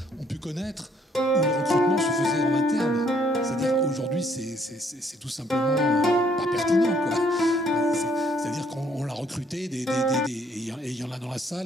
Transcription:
0, 0, Header, 1, 3, 480
1, 0, Start_track
1, 0, Tempo, 544316
1, 306, Time_signature, 4, 2, 24, 8
1, 9052, End_track
2, 0, Start_track
2, 0, Title_t, "Clarinet"
2, 0, Program_c, 0, 71
2, 1027, Note_on_c, 0, 60, 73
2, 1258, Note_on_c, 0, 62, 80
2, 1271, Note_off_c, 0, 60, 0
2, 1736, Note_on_c, 0, 64, 75
2, 1749, Note_off_c, 0, 62, 0
2, 1973, Note_on_c, 0, 62, 84
2, 1987, Note_off_c, 0, 64, 0
2, 2453, Note_on_c, 0, 58, 69
2, 2466, Note_off_c, 0, 62, 0
2, 2685, Note_off_c, 0, 58, 0
2, 2690, Note_on_c, 0, 60, 79
2, 3144, Note_off_c, 0, 60, 0
2, 3166, Note_on_c, 0, 60, 65
2, 3622, Note_off_c, 0, 60, 0
2, 4857, Note_on_c, 0, 60, 75
2, 5085, Note_off_c, 0, 60, 0
2, 5095, Note_on_c, 0, 62, 84
2, 5330, Note_on_c, 0, 65, 86
2, 5343, Note_off_c, 0, 62, 0
2, 5688, Note_off_c, 0, 65, 0
2, 5693, Note_on_c, 0, 65, 79
2, 5807, Note_on_c, 0, 64, 84
2, 5820, Note_off_c, 0, 65, 0
2, 6056, Note_on_c, 0, 62, 72
2, 6070, Note_off_c, 0, 64, 0
2, 6299, Note_on_c, 0, 65, 75
2, 6312, Note_off_c, 0, 62, 0
2, 6532, Note_on_c, 0, 64, 75
2, 6545, Note_off_c, 0, 65, 0
2, 6771, Note_on_c, 0, 62, 74
2, 6784, Note_off_c, 0, 64, 0
2, 7011, Note_off_c, 0, 62, 0
2, 7016, Note_on_c, 0, 62, 66
2, 7706, Note_off_c, 0, 62, 0
2, 8699, Note_on_c, 0, 60, 75
2, 8946, Note_on_c, 0, 62, 77
2, 8959, Note_off_c, 0, 60, 0
2, 9052, Note_off_c, 0, 62, 0
2, 9052, End_track
3, 0, Start_track
3, 0, Title_t, "Oud"
3, 0, Program_c, 1, 24
3, 1014, Note_on_c, 1, 60, 88
3, 1255, Note_off_c, 1, 60, 0
3, 1258, Note_on_c, 1, 62, 83
3, 1485, Note_off_c, 1, 62, 0
3, 1500, Note_on_c, 1, 65, 92
3, 1739, Note_off_c, 1, 65, 0
3, 1743, Note_on_c, 1, 64, 87
3, 1979, Note_off_c, 1, 64, 0
3, 1982, Note_on_c, 1, 62, 88
3, 2469, Note_on_c, 1, 58, 69
3, 2479, Note_off_c, 1, 62, 0
3, 2713, Note_on_c, 1, 60, 66
3, 2715, Note_off_c, 1, 58, 0
3, 2952, Note_on_c, 1, 58, 78
3, 2956, Note_off_c, 1, 60, 0
3, 3190, Note_off_c, 1, 58, 0
3, 3194, Note_on_c, 1, 60, 69
3, 3637, Note_off_c, 1, 60, 0
3, 4851, Note_on_c, 1, 60, 78
3, 5085, Note_off_c, 1, 60, 0
3, 5088, Note_on_c, 1, 62, 78
3, 5320, Note_off_c, 1, 62, 0
3, 5324, Note_on_c, 1, 65, 93
3, 5800, Note_off_c, 1, 65, 0
3, 5804, Note_on_c, 1, 64, 90
3, 6033, Note_off_c, 1, 64, 0
3, 6037, Note_on_c, 1, 62, 85
3, 6267, Note_off_c, 1, 62, 0
3, 6270, Note_on_c, 1, 65, 78
3, 6513, Note_off_c, 1, 65, 0
3, 6517, Note_on_c, 1, 64, 68
3, 6752, Note_off_c, 1, 64, 0
3, 6756, Note_on_c, 1, 62, 80
3, 6985, Note_off_c, 1, 62, 0
3, 6996, Note_on_c, 1, 62, 69
3, 7696, Note_off_c, 1, 62, 0
3, 8703, Note_on_c, 1, 60, 81
3, 8937, Note_off_c, 1, 60, 0
3, 8940, Note_on_c, 1, 62, 93
3, 9052, Note_off_c, 1, 62, 0
3, 9052, End_track
0, 0, End_of_file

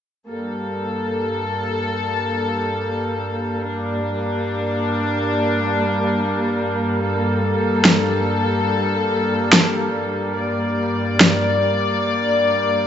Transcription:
0, 0, Header, 1, 3, 480
1, 0, Start_track
1, 0, Key_signature, -2, "minor"
1, 0, Tempo, 500000
1, 12347, End_track
2, 0, Start_track
2, 0, Title_t, "String section"
2, 0, Program_c, 0, 48
2, 286, Note_on_c, 0, 43, 73
2, 286, Note_on_c, 0, 58, 67
2, 286, Note_on_c, 0, 69, 79
2, 287, Note_on_c, 0, 55, 67
2, 3498, Note_off_c, 0, 69, 0
2, 3508, Note_on_c, 0, 62, 80
2, 6720, Note_off_c, 0, 62, 0
2, 6732, Note_on_c, 0, 69, 81
2, 9943, Note_off_c, 0, 69, 0
2, 9952, Note_on_c, 0, 74, 82
2, 12347, Note_off_c, 0, 43, 0
2, 12347, Note_off_c, 0, 55, 0
2, 12347, Note_off_c, 0, 58, 0
2, 12347, Note_off_c, 0, 74, 0
2, 12347, End_track
3, 0, Start_track
3, 0, Title_t, "Drums"
3, 7536, Note_on_c, 9, 38, 106
3, 7632, Note_off_c, 9, 38, 0
3, 9147, Note_on_c, 9, 38, 106
3, 9243, Note_off_c, 9, 38, 0
3, 10758, Note_on_c, 9, 38, 101
3, 10854, Note_off_c, 9, 38, 0
3, 12347, End_track
0, 0, End_of_file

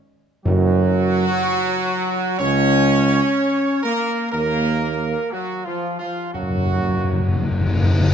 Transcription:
0, 0, Header, 1, 6, 480
1, 0, Start_track
1, 0, Key_signature, 6, "major"
1, 0, Tempo, 969305
1, 227, Time_signature, 4, 2, 24, 8
1, 2149, Tempo, 1013514
1, 3947, End_track
2, 0, Start_track
2, 0, Title_t, "Trumpet section"
2, 0, Program_c, 0, 61
2, 230, Note_on_c, 0, 66, 127
2, 1175, Note_off_c, 0, 66, 0
2, 1184, Note_on_c, 0, 73, 127
2, 1883, Note_off_c, 0, 73, 0
2, 1897, Note_on_c, 0, 70, 117
2, 2127, Note_off_c, 0, 70, 0
2, 2138, Note_on_c, 0, 70, 116
2, 2597, Note_off_c, 0, 70, 0
2, 2613, Note_on_c, 0, 66, 101
2, 2768, Note_on_c, 0, 65, 100
2, 2776, Note_off_c, 0, 66, 0
2, 2921, Note_off_c, 0, 65, 0
2, 2927, Note_on_c, 0, 65, 97
2, 3082, Note_off_c, 0, 65, 0
2, 3095, Note_on_c, 0, 66, 104
2, 3805, Note_off_c, 0, 66, 0
2, 3947, End_track
3, 0, Start_track
3, 0, Title_t, "French horn section"
3, 0, Program_c, 1, 60
3, 224, Note_on_c, 1, 54, 127
3, 1172, Note_off_c, 1, 54, 0
3, 1191, Note_on_c, 1, 61, 127
3, 1886, Note_off_c, 1, 61, 0
3, 1904, Note_on_c, 1, 58, 119
3, 2131, Note_off_c, 1, 58, 0
3, 2146, Note_on_c, 1, 58, 121
3, 2601, Note_off_c, 1, 58, 0
3, 2618, Note_on_c, 1, 54, 89
3, 2768, Note_off_c, 1, 54, 0
3, 2782, Note_on_c, 1, 53, 90
3, 2930, Note_off_c, 1, 53, 0
3, 2939, Note_on_c, 1, 53, 84
3, 3089, Note_off_c, 1, 53, 0
3, 3100, Note_on_c, 1, 54, 94
3, 3807, Note_off_c, 1, 54, 0
3, 3947, End_track
4, 0, Start_track
4, 0, Title_t, "Trombone section"
4, 0, Program_c, 2, 61
4, 224, Note_on_c, 2, 54, 127
4, 1172, Note_off_c, 2, 54, 0
4, 1186, Note_on_c, 2, 61, 127
4, 1904, Note_off_c, 2, 61, 0
4, 1909, Note_on_c, 2, 58, 109
4, 2133, Note_off_c, 2, 58, 0
4, 2151, Note_on_c, 2, 58, 114
4, 2603, Note_off_c, 2, 58, 0
4, 2618, Note_on_c, 2, 54, 99
4, 2767, Note_off_c, 2, 54, 0
4, 2780, Note_on_c, 2, 53, 90
4, 2929, Note_off_c, 2, 53, 0
4, 2938, Note_on_c, 2, 53, 84
4, 3088, Note_off_c, 2, 53, 0
4, 3098, Note_on_c, 2, 54, 89
4, 3806, Note_off_c, 2, 54, 0
4, 3947, End_track
5, 0, Start_track
5, 0, Title_t, "Timpani"
5, 0, Program_c, 3, 47
5, 225, Note_on_c, 3, 42, 119
5, 927, Note_off_c, 3, 42, 0
5, 3098, Note_on_c, 3, 42, 50
5, 3130, Note_off_c, 3, 42, 0
5, 3136, Note_on_c, 3, 42, 53
5, 3165, Note_off_c, 3, 42, 0
5, 3171, Note_on_c, 3, 42, 53
5, 3201, Note_off_c, 3, 42, 0
5, 3207, Note_on_c, 3, 42, 58
5, 3242, Note_off_c, 3, 42, 0
5, 3248, Note_on_c, 3, 42, 55
5, 3275, Note_off_c, 3, 42, 0
5, 3280, Note_on_c, 3, 42, 58
5, 3312, Note_off_c, 3, 42, 0
5, 3318, Note_on_c, 3, 42, 57
5, 3348, Note_off_c, 3, 42, 0
5, 3354, Note_on_c, 3, 42, 67
5, 3388, Note_off_c, 3, 42, 0
5, 3394, Note_on_c, 3, 42, 70
5, 3424, Note_off_c, 3, 42, 0
5, 3429, Note_on_c, 3, 42, 72
5, 3461, Note_off_c, 3, 42, 0
5, 3466, Note_on_c, 3, 42, 72
5, 3499, Note_off_c, 3, 42, 0
5, 3505, Note_on_c, 3, 42, 73
5, 3536, Note_off_c, 3, 42, 0
5, 3542, Note_on_c, 3, 42, 78
5, 3574, Note_off_c, 3, 42, 0
5, 3580, Note_on_c, 3, 42, 82
5, 3610, Note_off_c, 3, 42, 0
5, 3616, Note_on_c, 3, 42, 84
5, 3646, Note_off_c, 3, 42, 0
5, 3652, Note_on_c, 3, 42, 95
5, 3688, Note_off_c, 3, 42, 0
5, 3694, Note_on_c, 3, 42, 95
5, 3720, Note_off_c, 3, 42, 0
5, 3725, Note_on_c, 3, 42, 106
5, 3761, Note_off_c, 3, 42, 0
5, 3766, Note_on_c, 3, 42, 110
5, 3795, Note_off_c, 3, 42, 0
5, 3801, Note_on_c, 3, 42, 113
5, 3837, Note_off_c, 3, 42, 0
5, 3843, Note_on_c, 3, 42, 110
5, 3878, Note_off_c, 3, 42, 0
5, 3883, Note_on_c, 3, 42, 114
5, 3919, Note_off_c, 3, 42, 0
5, 3925, Note_on_c, 3, 42, 115
5, 3947, Note_off_c, 3, 42, 0
5, 3947, End_track
6, 0, Start_track
6, 0, Title_t, "Tuba"
6, 0, Program_c, 4, 58
6, 226, Note_on_c, 4, 42, 126
6, 624, Note_off_c, 4, 42, 0
6, 1192, Note_on_c, 4, 37, 126
6, 1589, Note_off_c, 4, 37, 0
6, 2145, Note_on_c, 4, 39, 102
6, 2540, Note_off_c, 4, 39, 0
6, 3097, Note_on_c, 4, 42, 91
6, 3500, Note_off_c, 4, 42, 0
6, 3947, End_track
0, 0, End_of_file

